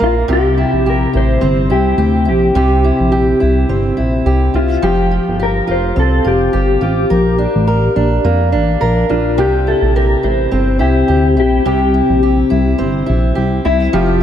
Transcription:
Already playing: F4 A#4
0.00 A#1 A#3 F4
0.28 C2 C3 G4
0.33 G4
0.58 E4
0.73 A#1
0.86 G4 A#4
1.13 A1 E4 C5
1.41 G1 C4
1.70 C2 E4 G4
1.98 D2 G4
2.25 A#1 E4 G4
2.55 C2 C3 G4
2.84 E4
3.00 A#1
3.12 G4
3.40 C2 E4
3.69 G1 C4
3.97 A#1 E4
4.26 C2 G4
4.54 C2 E4 F4
4.82 F1 F3 G4
5.11 F4
5.28 G1
5.40 G4 A#4
5.67 F1 F4 C5
5.96 C2 C4 A4
6.24 F1 F4 G4
6.53 G1 G4
6.81 A1 F4 G4
7.10 A#1 A#4
7.38 D4
7.56 A1
7.67 A#4
7.96 A#1 D4
8.25 F2 A#3
8.52 A1 D4
8.81 A#1 A#4
9.09 A#1 D4 F4
9.38 C2 C3 G4
9.67 E4 A4
9.82 A#1
9.96 G4 A#4
10.23 A1 E4 C5
10.52 G1 C4
10.79 C2 E4 G4
11.08 D2 G4
11.37 A#1 E4 G4
11.65 C2 C3 G4
11.94 E4
12.10 A#1
12.23 G4
12.50 C2 E4
12.78 G1 C4
13.06 A#1 E4
13.35 C2 G4
13.65 C2 E4
13.93 F1 F3 F4 G4

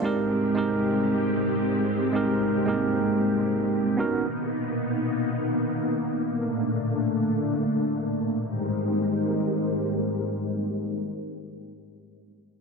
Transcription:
Already playing: D5
0.02 G#3 C4 D#4 G4 A#4
0.54 G#3 C4 D#4 G4 A#4
2.13 G#3 C4 D#4 G4 A#4
2.66 G#3 A#3 D#4 G4 A#4
2.73 C4
3.97 A#3 B3 C#4 D#4 F#4 A#4
6.35 A3 D4
8.46 G#3 D#4 G4 A#4 C5

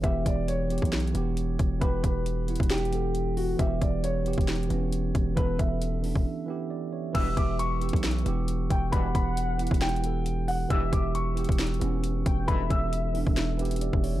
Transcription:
0.02 E1 E3 B3 E5, kick, closed hi-hat
0.06 G4
0.26 E1 D5, kick, closed hi-hat
0.48 C#5, closed hi-hat
0.68 E3 B3, closed hi-hat
0.72 G4
0.78 closed hi-hat
0.82 B1, kick, closed hi-hat
0.93 snare, closed hi-hat
1.00 closed hi-hat
1.07 closed hi-hat
1.13 E1 E3 B3, closed hi-hat
1.17 G4
1.37 closed hi-hat
1.59 E1, kick, closed hi-hat
1.80 E1 E3 B3 B4, kick, closed hi-hat
1.84 G4
2.04 E1 B4, kick, closed hi-hat
2.26 closed hi-hat
2.46 E3 B3, closed hi-hat
2.50 E4
2.56 closed hi-hat
2.60 E1, kick, closed hi-hat
2.70 G4, snare, closed hi-hat
2.78 closed hi-hat
2.85 closed hi-hat
2.91 E3 B3, closed hi-hat
2.95 A4
3.15 closed hi-hat
3.37 F#4, open hi-hat
3.57 E1 E3 B3 E5, kick, closed hi-hat
3.61 G4
3.81 E1 D5, kick, closed hi-hat
4.04 C#5, closed hi-hat
4.24 E3 B3 G4, closed hi-hat
4.33 closed hi-hat
4.38 E1, kick, closed hi-hat
4.48 snare, closed hi-hat
4.56 closed hi-hat
4.63 closed hi-hat
4.68 E1 E3 B3, closed hi-hat
4.72 C#4
4.92 closed hi-hat
5.15 E1, kick, closed hi-hat
5.35 E1 E3 B3 A4 B4, kick, closed hi-hat
5.59 E1 E5, kick, closed hi-hat
5.82 closed hi-hat
6.02 E3 B3, open hi-hat
6.06 D4
6.16 E1, kick
6.46 E3 B3 E5
6.50 G4
6.70 D5
6.93 C#5
7.13 E1 G2 B2 E3 B3 E5 E6, kick, closed hi-hat, crash
7.17 G4
7.37 E1 D6, kick, closed hi-hat
7.59 C#6, closed hi-hat
7.79 E3 B3, closed hi-hat
7.83 G4
7.89 closed hi-hat
7.93 B1, kick, closed hi-hat
8.04 snare, closed hi-hat
8.11 closed hi-hat
8.19 closed hi-hat
8.24 E1 E3 B3 G4, closed hi-hat
8.48 closed hi-hat
8.70 E1 G5, kick, closed hi-hat
8.91 E1 G2 B2 E3 B3 F#5 B5, kick, closed hi-hat
8.95 G4
9.15 E1 B5, kick, closed hi-hat
9.37 closed hi-hat
9.57 E3 B3, closed hi-hat
9.61 E4
9.67 closed hi-hat
9.71 E1, kick, closed hi-hat
9.81 G5, snare, closed hi-hat
9.89 closed hi-hat
9.96 closed hi-hat
10.02 E3 B3 A4, closed hi-hat
10.26 closed hi-hat
10.48 F#5, open hi-hat
10.68 E1 G2 B2 E3 B3 E5 E6, kick, closed hi-hat
10.72 G4
10.93 E1 D6, kick, closed hi-hat
11.15 C#6, closed hi-hat
11.35 E3 B3 G4, closed hi-hat
11.44 closed hi-hat
11.49 E1, kick, closed hi-hat
11.59 snare, closed hi-hat
11.67 closed hi-hat
11.74 closed hi-hat
11.79 E1 E3 B3 C#4, closed hi-hat
12.04 closed hi-hat
12.26 E1 G5, kick, closed hi-hat
12.46 E1 G2 B2 E3 B3 A4 E5 B5, kick, closed hi-hat
12.70 E1 E6, kick, closed hi-hat
12.93 closed hi-hat
13.13 E3 B3, open hi-hat
13.17 D4
13.27 E1, kick
13.37 snare, closed hi-hat
13.57 E3 B3 G4 E5, closed hi-hat
13.65 closed hi-hat
13.71 closed hi-hat
13.76 closed hi-hat
13.81 D5, closed hi-hat
13.93 E1, kick
14.04 C#5, open hi-hat
14.16 G1

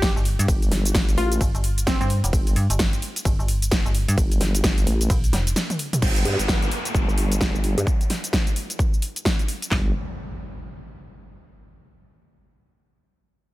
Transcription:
Already playing: G1 G4
0.02 kick, snare, ride, shaker
0.16 G1, shaker
0.25 open hi-hat
0.39 G2, closed hi-hat, shaker
0.48 G1, kick, ride, shaker
0.62 closed hi-hat, shaker
0.71 G1, snare, open hi-hat
0.85 closed hi-hat, shaker
0.95 G1, kick, snare, ride, shaker
1.09 closed hi-hat, shaker
1.18 A1 F4, open hi-hat
1.32 closed hi-hat, shaker
1.41 G1, kick, ride, shaker
1.55 G1, closed hi-hat, shaker
1.64 open hi-hat
1.78 closed hi-hat, shaker
1.87 C4, kick, snare, ride, shaker
2.01 G2 C4, closed hi-hat, shaker
2.10 open hi-hat
2.24 F1, closed hi-hat, shaker
2.33 G1, kick, ride, shaker
2.47 closed hi-hat, shaker
2.56 G2, open hi-hat
2.70 G1, closed hi-hat, shaker
2.79 kick, snare, ride, shaker
2.93 closed hi-hat, shaker
3.02 open hi-hat
3.16 closed hi-hat, shaker
3.25 G1, kick, ride, shaker
3.39 G1, shaker
3.48 open hi-hat
3.62 closed hi-hat, shaker
3.71 kick, snare, ride, shaker
3.85 G1, shaker
3.95 open hi-hat
4.08 G2, closed hi-hat, shaker
4.18 G1, kick, ride, shaker
4.32 closed hi-hat, shaker
4.41 G1, snare, open hi-hat
4.55 closed hi-hat, shaker
4.64 G1, kick, snare, ride, shaker
4.78 closed hi-hat, shaker
4.87 A1, open hi-hat
5.01 closed hi-hat, shaker
5.10 A#1, kick, ride, shaker
5.24 closed hi-hat, shaker
5.33 F1, snare, open hi-hat
5.47 closed hi-hat, shaker
5.56 snare, ride, shaker
5.70 closed hi-hat, mid tom, shaker
5.79 open hi-hat
5.93 closed hi-hat, mid tom, shaker
6.02 G1, kick, crash, downlifter, shaker
6.16 closed hi-hat, shaker
6.25 G2, open hi-hat
6.39 G1, closed hi-hat, shaker
6.48 kick, snare, shaker
6.62 closed hi-hat, shaker
6.71 open hi-hat
6.85 closed hi-hat, shaker
6.95 G1, kick, shaker
7.08 G1, shaker
7.18 open hi-hat
7.32 closed hi-hat, shaker
7.41 kick, snare, shaker
7.55 G1, shaker
7.64 open hi-hat
7.78 G2, closed hi-hat, shaker
7.87 kick, shaker
8.01 closed hi-hat, shaker
8.10 snare, open hi-hat
8.24 closed hi-hat, shaker
8.33 kick, snare, shaker
8.47 closed hi-hat, shaker
8.56 open hi-hat
8.70 closed hi-hat, shaker
8.79 kick, shaker
8.94 shaker
9.02 open hi-hat
9.16 closed hi-hat, shaker
9.25 kick, snare, shaker
9.39 closed hi-hat, shaker
9.48 open hi-hat
9.62 closed hi-hat, shaker
9.71 G1, kick, snare, clap, impact

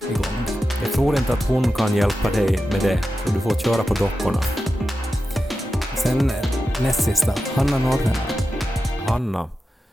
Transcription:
Already playing: G#3 C4 D#4 F4 C5 G5
0.01 G#4, open hi-hat
0.15 F1 G#3 D#4 F4 G4, kick, closed hi-hat
0.24 clap, closed hi-hat
0.47 G#3 D#4 F4 G4, open hi-hat
0.62 C2, closed hi-hat
0.71 clap, closed hi-hat
0.85 G#4, snare
0.94 F1, kick, open hi-hat
1.08 G#3 D#4 F4 G4
1.17 F1, clap, open hi-hat
1.31 F1, closed hi-hat
1.41 F1, open hi-hat
1.64 F1 C5, kick, closed hi-hat
1.78 snare, closed hi-hat
1.87 open hi-hat
2.01 F1 G#3 D#4 F4 G4, kick, closed hi-hat
2.11 clap, closed hi-hat
2.24 A#4
2.34 G#3 D#4 F4 G4, open hi-hat
2.48 C2, kick, closed hi-hat
2.57 D5, closed hi-hat
2.71 D#1, snare
2.80 G#3 D#4 F4 G4, open hi-hat
2.94 F1
3.04 C5, clap, closed hi-hat
3.18 closed hi-hat
3.27 F2 G#3 D#4 F4 G4, open hi-hat
3.50 C5, kick, closed hi-hat
3.64 snare, closed hi-hat
3.73 A#4, open hi-hat
3.87 F1 G#3 D#4 F4 G4, kick, closed hi-hat
3.97 clap, closed hi-hat
4.20 G#3 D#4 F4 G4 G#4, open hi-hat
4.34 C2, closed hi-hat
4.43 clap, closed hi-hat
4.57 G4, snare
4.66 F1, kick, open hi-hat
4.80 C2 G#3 D#4 F4 G4
4.90 clap, open hi-hat
5.04 closed hi-hat
5.13 D#1, open hi-hat
5.36 D#1 D#3 A#3 D#4 F4 D5, kick, closed hi-hat
5.50 A#4 F5, snare, closed hi-hat
5.59 open hi-hat
5.73 D#1 D4 D#4 F4 G4, kick, closed hi-hat
5.82 clap, closed hi-hat
5.96 C5 G5
6.06 D4 D#4 F4 G4, open hi-hat
6.20 A#1, kick, closed hi-hat
6.29 D#5, closed hi-hat
6.43 A#1, snare
6.52 D4 D#4 F4 G4, open hi-hat
6.67 D#1
6.76 D5, clap, closed hi-hat
6.90 closed hi-hat
6.99 D#2 D4 D#4 F4 G4, open hi-hat
7.22 D5, kick, closed hi-hat
7.36 snare, closed hi-hat
7.45 C5, open hi-hat
7.60 D#1 D4 D#4 F4 G4, kick, closed hi-hat
7.69 clap, closed hi-hat
7.92 D4 D#4 F4 G4 A#4, open hi-hat
8.06 A#1, closed hi-hat
8.15 clap, closed hi-hat
8.29 C5, snare
8.38 D#1, kick, open hi-hat
8.53 D4 D#4 F4 G4
8.62 D#1, clap, open hi-hat
8.76 D#1, closed hi-hat
8.85 D#1, open hi-hat
9.08 D#1 D#5, kick, closed hi-hat

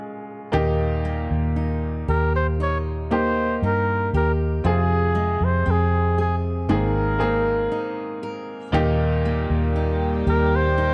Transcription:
Already playing: G#3 C#4 F4
0.52 D#2 A#2 D#3 A#3 D#4 G4
1.05 A#3
1.31 D#2
1.56 D#4
2.08 D#2 G4 A#4
2.36 C5
2.60 D#4 C#5
3.11 A#3 D#4 G4 C5
3.62 G2 D#4 A#4
4.13 D#2 G4 A#4
4.64 F2 C3 C4 F4 G#4
5.15 G#3
5.41 F2 C5
5.66 F2 C4
5.71 G#4
6.18 G#4
6.69 G#1 G#2 D#3 G#3 A#3 C4 G#4
6.73 A#4
7.19 A#3 C4 G#4
7.72 D#4
8.23 A#4
8.72 D#2 A#2 D#3 G3 A#3 D#4 G4
9.25 A#3
9.50 D#2
9.76 D#4
10.27 D#2 G4 A#4
10.56 C5
10.78 D#4

